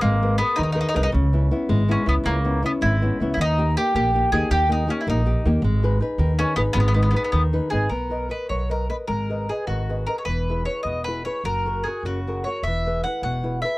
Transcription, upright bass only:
X:1
M:6/8
L:1/8
Q:3/8=105
K:G#m
V:1 name="Upright bass" clef=bass
G,,,3 D,,2 ^B,,, | C,,3 G,,,2 C,, | C,,3 G,,,2 C,, | D,,3 A,,,2 D,, |
D,,3 A,,,2 D,, | G,,,3 D,,2 G,,, | G,,,3 D,,2 G,,, | [K:B] B,,,3 B,,,3 |
G,,,3 G,,,3 | E,,,3 E,,,3 | F,,,3 F,,,3 | E,,,3 E,,,3 |]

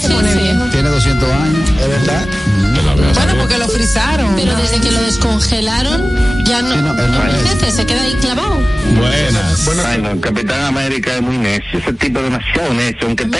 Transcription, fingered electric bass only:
X:1
M:4/4
L:1/16
Q:"Swing 16ths" 1/4=82
K:Ebm
V:1 name="Fingered electric bass" clef=bass
E,,3 z B,,,2 C,, z6 z A,,,2 | B,,,3 z A,,,2 D,, z E,, B,,,2 z D,,2 z =G,,, | A,,,3 z3 G,,,4- G,,, z3 A,,,2 | B,,,3 z A,,,2 ^F,,, z2 ^F,,2 z A,,2 z A,,, |]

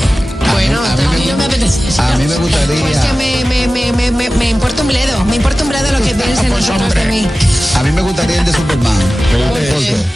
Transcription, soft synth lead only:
X:1
M:4/4
L:1/16
Q:1/4=123
K:Cmix
V:1 name="Soft synth lead"
e6 c2 B6 z2 | d4 e4 d4 c4 | B4 c4 d6 z2 | e3 f3 g2 a4 f4 |
g6 e2 c6 z2 |]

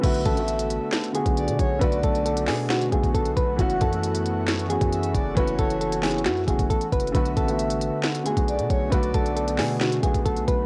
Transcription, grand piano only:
X:1
M:4/4
L:1/16
Q:1/4=135
K:Bdor
V:1 name="Grand piano"
[D,A,B,F]2 z [D,A,B,F]4- [D,A,B,F] z2 [D,A,B,F]4 z2 | [D,A,B,F]4 z2 [D,A,B,G]3 z [D,A,B,F]4 z2 | [E,A,CF]2 z [E,A,CE]4- [E,A,CE] z2 [E,A,CF]4 z2 | [E,A,CF]4 z2 [E,A,CE]3 z [E,A,CF]4 z2 |
[D,A,B,F]2 z [D,A,B,F]4- [D,A,B,F] z2 [D,A,B,F]4 z2 | [D,A,B,F]4 z2 [D,A,B,G]3 z [D,A,B,F]4 z2 |]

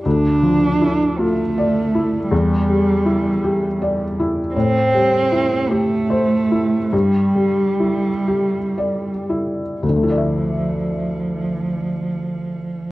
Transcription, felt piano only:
X:1
M:6/8
L:1/8
Q:3/8=51
K:Dm
V:1 name="Felt piano"
D,, F, E F d E | E,, G, E G d E | A,, G, E G c E | G,, G, E G d E |
[D,,D,A,Ede]6 |]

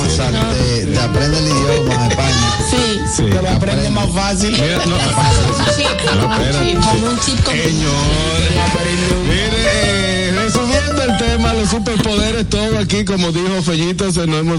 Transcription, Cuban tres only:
X:1
M:4/4
L:1/8
Q:1/4=166
K:Dm
V:1 name="Cuban tres"
z4 z F A c | ^c B A ^G =G ^G A A- | A z6 z | e d ^c B A B c d |
c B A G F A (3c e ^c- | ^c4 z3 A | c2 z3 d f2 | z e ^c d e g3 |
z8 |]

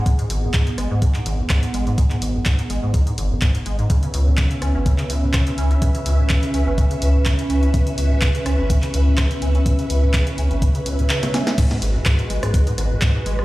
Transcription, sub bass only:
X:1
M:4/4
L:1/16
Q:"Swing 16ths" 1/4=125
K:G#m
V:1 name="Sub bass" clef=bass
z2 G,,, z3 G,,, G,, z2 G,,, z3 G,,, z | z2 G,,, z3 G,,, G,, z2 F,,, z3 G,,, z | z2 C,, z3 C,, G,,, z2 C,, z3 C,, z | z2 C,, z3 C,, G,,, z2 C,, z3 C,, z |
z2 C,, z3 C,, G,,, z2 C,, z3 C,, z | z2 C,, z3 C,, G,,, z2 C,, z4 z | z2 G,,, z3 G,,, G,, z2 G,,, z3 G,,, z |]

